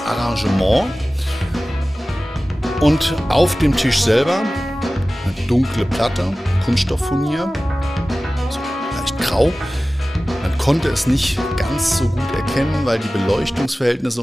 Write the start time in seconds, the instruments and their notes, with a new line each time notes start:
Already playing: trombone C#4, overdriven electric guitar D#5
0.00 overdriven electric guitar E4 B4
0.06 snare
0.17 fingered electric bass B1, muted overdriven electric guitar stroke, closed hi-hat
0.32 muted overdriven electric guitar stroke
0.45 muted overdriven electric guitar stroke, muted fingered electric bass stroke, snare, closed hi-hat
0.59 fingered electric bass C#2, muted overdriven electric guitar stroke, kick
0.72 overdriven electric guitar E4 B4 D#5, open hi-hat
0.86 fingered electric bass B1, muted overdriven electric guitar stroke
0.99 fingered electric bass C#2, closed hi-hat
1.27 overdriven electric guitar E4 B4 D#5, closed hi-hat
1.41 fingered electric bass E2, kick
1.54 muted overdriven electric guitar stroke, muted fingered electric bass stroke, snare, closed hi-hat
1.69 fingered electric bass C#2, overdriven electric guitar E4 B4 E5
1.81 muted overdriven electric guitar stroke, open hi-hat
1.95 muted overdriven electric guitar stroke, snare
2.08 overdriven electric guitar D#4 A#4 D#5, kick, closed hi-hat
2.19 overdriven electric guitar E4 B4
2.36 fingered electric bass B1, muted overdriven electric guitar stroke, kick, closed hi-hat
2.50 muted overdriven electric guitar stroke, kick
2.63 trombone F#4, muted overdriven electric guitar stroke, muted fingered electric bass stroke, snare, closed hi-hat
2.77 fingered electric bass C#2, muted overdriven electric guitar stroke, kick
2.88 trombone E4, overdriven electric guitar E4 B4 D#5, open hi-hat
3.05 fingered electric bass E1, muted overdriven electric guitar stroke
3.16 fingered electric bass F#1, trombone C#4, kick, closed hi-hat
3.45 overdriven electric guitar G#4 A#4 E5, closed hi-hat
3.60 fingered electric bass G#1, kick
3.71 muted overdriven electric guitar stroke, snare, closed hi-hat
3.86 fingered electric bass F#1, overdriven electric guitar G#4 A#4 F#5
3.99 trombone A#3, muted overdriven electric guitar stroke, closed hi-hat
4.13 trombone C#4, muted overdriven electric guitar stroke, snare
4.27 overdriven electric guitar G#4 A#4 E5, closed hi-hat
4.43 snare
4.54 fingered electric bass E1, muted overdriven electric guitar stroke, closed hi-hat
4.69 muted overdriven electric guitar stroke
4.81 muted overdriven electric guitar stroke, muted fingered electric bass stroke, snare, closed hi-hat
4.96 fingered electric bass F#1, muted overdriven electric guitar stroke, kick
5.09 overdriven electric guitar G#4 A#4 E5, open hi-hat
5.24 fingered electric bass E1, muted overdriven electric guitar stroke
5.36 fingered electric bass F#1, closed hi-hat
5.63 overdriven electric guitar G#4 A#4 E5, closed hi-hat
5.78 fingered electric bass G#1, kick
5.91 muted fingered electric bass stroke, muted overdriven electric guitar stroke, snare, closed hi-hat
6.07 fingered electric bass F#1, overdriven electric guitar G#4 A#4 F#5
6.17 muted overdriven electric guitar stroke, closed hi-hat
6.33 muted overdriven electric guitar stroke, snare
6.45 fingered electric bass F#2, overdriven electric guitar G4 A4 D#5, kick, closed hi-hat
6.56 overdriven electric guitar G#4 A#4 E5
6.72 fingered electric bass F#2, muted overdriven electric guitar stroke, kick, closed hi-hat
6.87 fingered electric bass C#2, muted overdriven electric guitar stroke, kick
7.01 trombone F#4
7.29 trombone E4
7.54 fingered electric bass C#2, trombone C#4, kick, closed hi-hat
7.70 clav E3 G#3 B3 D#4
7.82 overdriven electric guitar E4 B4 D#5, closed hi-hat
7.97 fingered electric bass E2, kick
8.09 muted overdriven electric guitar stroke, muted fingered electric bass stroke, snare, closed hi-hat
8.24 fingered electric bass C#2, clav E3 G#3 B3 D#4, overdriven electric guitar E4 B4 E5
8.36 trombone B3, muted overdriven electric guitar stroke, closed hi-hat
8.50 trombone C#4, muted overdriven electric guitar stroke, snare
8.63 clav E3 G#3 B3 D#4, overdriven electric guitar D#4 A#4 D5, closed hi-hat
8.74 overdriven electric guitar E4 B4 D#5
8.80 snare
8.90 fingered electric bass B1, muted overdriven electric guitar stroke, closed hi-hat
9.05 muted overdriven electric guitar stroke
9.17 clav E3 G#3 B3 D#4, muted overdriven electric guitar stroke, snare, closed hi-hat
9.33 fingered electric bass C#2, muted overdriven electric guitar stroke, kick
9.45 overdriven electric guitar E4 B4 D#5, open hi-hat
9.60 fingered electric bass B1, clav E3 G#3 B3 D#4, muted overdriven electric guitar stroke
9.73 fingered electric bass C#2, closed hi-hat
9.99 overdriven electric guitar E4 B4 D#5, closed hi-hat
10.15 fingered electric bass E2, kick
10.27 muted overdriven electric guitar stroke, muted fingered electric bass stroke, snare, closed hi-hat
10.41 fingered electric bass C#2, overdriven electric guitar E4 B4 E5
10.53 muted overdriven electric guitar stroke, closed hi-hat
10.67 muted overdriven electric guitar stroke, snare
10.80 overdriven electric guitar D#4 A#4 D5, kick, closed hi-hat
10.91 overdriven electric guitar E4 B4 D#5
11.08 fingered electric bass B1, muted overdriven electric guitar stroke, kick, closed hi-hat
11.23 muted overdriven electric guitar stroke, kick
11.37 trombone F#4, muted overdriven electric guitar stroke, muted fingered electric bass stroke, snare, closed hi-hat
11.51 fingered electric bass C#2, muted overdriven electric guitar stroke, kick
11.64 overdriven electric guitar E4 B4 D#5, trombone E4, open hi-hat
11.78 fingered electric bass E1, muted overdriven electric guitar stroke
11.91 fingered electric bass F#1, trombone E4, kick, closed hi-hat
12.17 trombone C#4, overdriven electric guitar G#4 A#4 E5, closed hi-hat
12.34 fingered electric bass G#1, kick
12.45 muted overdriven electric guitar stroke, snare, closed hi-hat
12.60 fingered electric bass F#1, overdriven electric guitar G#4 A#4 F#5
12.72 trombone C#4, muted overdriven electric guitar stroke, closed hi-hat
12.88 trombone A#3, muted overdriven electric guitar stroke, snare
13.00 overdriven electric guitar G#4 A#4 E5, closed hi-hat
13.17 snare
13.27 fingered electric bass E1, muted overdriven electric guitar stroke, closed hi-hat
13.42 muted overdriven electric guitar stroke
13.54 muted overdriven electric guitar stroke, muted fingered electric bass stroke, snare, closed hi-hat